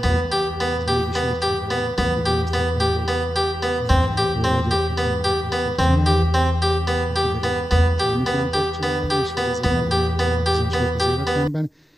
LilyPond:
<<
  \new Staff \with { instrumentName = "Harpsichord" } { \time 7/8 \key e \minor \tempo 4 = 110 b8 g'8 b8 g'8 b8 g'8 b8 | b8 g'8 b8 g'8 b8 g'8 b8 | c'8 g'8 c'8 g'8 b8 g'8 b8 | c'8 g'8 c'8 g'8 b8 g'8 b8 |
b8 g'8 b8 g'8 b8 g'8 b8 | b8 g'8 b8 g'8 b8 g'8 b8 | }
  \new Staff \with { instrumentName = "Upright bass" } { \clef bass \time 7/8 \key e \minor e,2.~ e,8 | e,2.~ e,8 | e,2.~ e,8 | e,2.~ e,8 |
e,2.~ e,8 | e,2.~ e,8 | }
>>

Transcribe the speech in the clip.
hogy ez mégis micsoda. Hát addig én azt hittem, hogy mindenható vagyok, hát mindent meg tudok csinálni. Aztán kiderül, hogy semmit nem tudok csinálni, és hogy ez egy nagyon nagy változás volt az életemben.